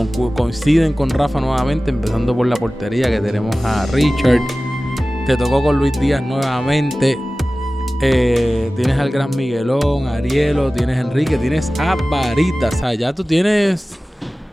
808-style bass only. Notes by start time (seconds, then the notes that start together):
Already playing: A1
0.38 A1
1.11 A1
3.04 A2
3.52 C2
4.25 C3
4.98 C2
7.40 C2
8.12 C2
8.61 G2
8.85 C3
9.82 C2
10.79 C3
11.27 D2
11.99 D2
12.72 D2